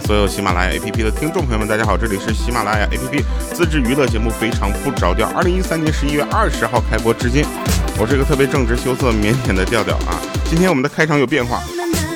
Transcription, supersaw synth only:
\new Staff \with { instrumentName = "Supersaw synth" } { \time 4/4 \key e \phrygian \tempo 4 = 134 <g' e''>8 <g' e''>8. <b' d''>8 <g' e''>2 r16 | <e' c''>8 <e' c''>8. <g' b'>8 <b' d''>2 r16 | <b' d''>8 <b' d''>8. <c'' e''>8 <e'' g''>2 r16 | <b' d''>8 <b' d''>8. <a' c''>8 <c'' e''>2 r16 |
<g' e''>8 <g' e''>8. <b' d''>8 <g' e''>2 r16 | <c'' e''>8 <c'' e''>8. <b' d''>8 <c'' e''>2 r16 | }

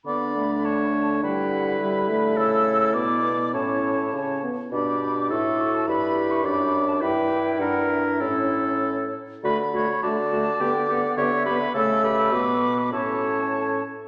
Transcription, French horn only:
\new Staff \with { instrumentName = "French horn" } { \time 2/4 \key d \major \tempo 4 = 102 b8 a4. | g4 g8 a8~ | a4 b8 b8 | cis'4 cis'8 b8 |
d'4 e'4~ | e'4 d'4 | e'4 d'4 | cis'4. r8 |
a8 a8 a8 a8 | b8 b8 b8 b8 | a4 b4 | cis'4. r8 | }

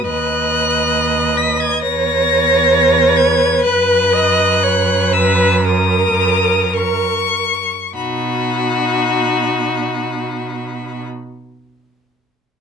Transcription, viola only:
\new Staff \with { instrumentName = "Viola" } { \time 4/4 \key b \major \tempo 4 = 57 dis''2 cis''2 | b'8 dis''8 cis''8 b'8 ais'4 ais'8 r8 | dis'1 | }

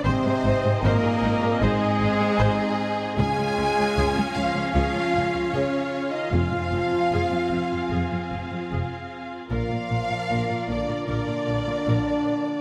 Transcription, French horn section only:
\new Staff \with { instrumentName = "French horn section" } { \time 4/4 \key f \minor \tempo 4 = 76 c'4 bes4 aes2 | aes'4. f'8 f'4 des'8. ees'16 | f'2. r4 | f'4. d'8 d'2 | }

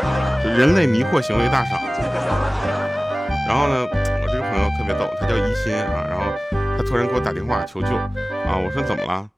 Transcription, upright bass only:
\new Staff \with { instrumentName = "Upright bass" } { \clef bass \time 2/4 \tempo 4 = 93 c,4 g,4 | c,4 b,,8 g,,8 | g,,4 d,4 | g,,4 d,4 |
g,,4 d,4 | g,,4 d,4 | g,,4 d,4 | }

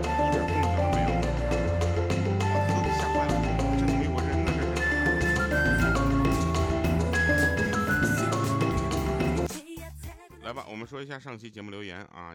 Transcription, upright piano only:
\new Staff \with { instrumentName = "Upright piano" } { \time 4/4 \key d \minor \tempo 4 = 202 <f f' a'>8 <d d' d''>8 <f f' a'>8 <f f' a'>4 <d d' d''>4 <f f' a'>8 | <d d' d''>4 <f f' a'>4 <f f' a'>8 <f f' a'>4 <g g' a'>8~ | <g g' a'>8 <d d' d''>8 <g g' a'>8 <g g' a'>4 <d d' d''>4 <e e' g'>8 | <cis cis' cis''>4 <e e' g'>4 <e e' g'>8 <e e' g'>4 <f f' a'>8 |
r8 <d d' d''>8 <f f' a'>8 <f f' a'>4 <d d' d''>4 <e e' g'>8 | <cis cis' cis''>4 <e e' g'>4 <e e' g'>8 <e e' g'>4 <gis gis' b'>8~ | <gis gis' b'>8 <d d' d''>8 <gis gis' b'>8 <gis gis' b'>4 <d d' d''>4 <e e' g'>8 | <cis cis' cis''>4 <e e' g'>4 <e e' g'>8 <e e' g'>4 <f f' a'>8 | }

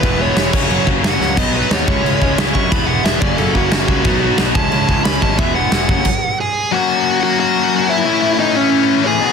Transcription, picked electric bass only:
\new Staff \with { instrumentName = "Picked electric bass" } { \clef bass \time 4/4 \key fis \mixolydian \tempo 4 = 180 e,,4 e,,8 fis,,8 fis,,8 fis,,8 fis,,8 cis,8 | b,,4 dis,8 cis,8 cis,8 cis,8 cis,8 fis,8 | e,,4 e,,8 fis,,8 fis,,8 fis,,8 fis,,8 cis,8 | b,,4 b,,8 cis,8 cis,8 cis,8 cis,8 gis,,8 |
e,,4 e,,8 fis,,8 r2 | r1 | r1 | }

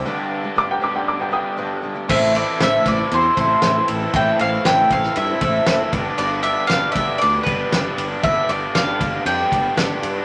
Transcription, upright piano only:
\new Staff \with { instrumentName = "Upright piano" } { \time 4/4 \key a \minor \tempo 4 = 117 r4 d'''16 g''16 d'''16 g''16 d'''16 g''16 <g'' ees'''>4 r8 | r1 | r1 | r1 |
r1 | }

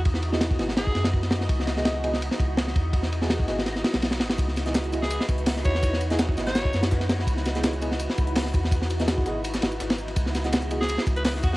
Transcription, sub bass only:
\new Staff \with { instrumentName = "Sub bass" } { \clef bass \time 4/4 \key cis \minor \tempo 4 = 166 e,4. gis,,4 fis,4. | cis,2~ cis,16 r16 cis,4 e,8~ | e,4. gis,,4 r16 b,,8. gis,,8 | cis,2~ cis,16 r16 cis,4 e,8~ |
e,4. gis,,4 fis,4. | cis,2~ cis,16 r16 cis,4 e,8~ | e,4. gis,,4 gis,,8 gis,,4 | cis,2~ cis,16 r16 cis,4 e,8 | }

